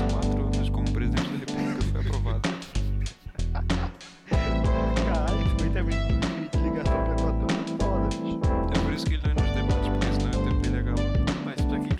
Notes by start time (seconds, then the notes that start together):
Already playing: G1 D3 G3 A3 B3 D4
0.09 closed hi-hat
0.22 G1, closed hi-hat
0.53 closed hi-hat
0.87 closed hi-hat
1.05 A1
1.18 snare, clap, closed hi-hat
1.47 D3 G3 A3 B3 D4, closed hi-hat
1.80 G1, closed hi-hat
2.13 closed hi-hat
2.44 snare, clap, closed hi-hat
2.62 closed hi-hat
2.75 G1, closed hi-hat
3.06 closed hi-hat
3.26 muted fingered electric bass stroke
3.38 E1, closed hi-hat
3.70 snare, clap, closed hi-hat
4.01 open hi-hat
4.31 A1 E3 G3 A3 C4 E4 E5, kick, closed hi-hat
4.63 E3 G3 A3 C4 E4 C5, kick, closed hi-hat
4.97 snare, clap, closed hi-hat
5.15 closed hi-hat
5.27 G1 D5, closed hi-hat
5.46 kick
5.59 closed hi-hat
5.91 E5, closed hi-hat
6.10 A1, kick
6.23 snare, clap, closed hi-hat
6.53 E3 G3 A3 C4 E4, kick, closed hi-hat
6.84 A1 E3 G3 A3 C4 E4, kick, closed hi-hat
7.18 closed hi-hat
7.49 snare, clap, closed hi-hat
7.67 closed hi-hat
7.79 G1 E3 G3 A3 C4 E4, closed hi-hat
8.11 closed hi-hat
8.31 muted fingered electric bass stroke
8.41 E1 E3 G3 A3 C4 E4, kick, closed hi-hat
8.75 snare, clap, closed hi-hat
9.06 kick, closed hi-hat
9.25 kick
9.36 G1 D3 G3 A3 B3 D4 D5, kick, closed hi-hat
9.68 D3 G3 A3 B3 D4 B4, kick, closed hi-hat
10.02 snare, clap, closed hi-hat
10.20 closed hi-hat
10.33 G1 C5, closed hi-hat
10.51 kick
10.64 closed hi-hat
10.97 D5, closed hi-hat
11.15 A1, kick
11.28 snare, clap, closed hi-hat
11.57 D3 G3 A3 B3 D4, kick, closed hi-hat
11.91 kick, snare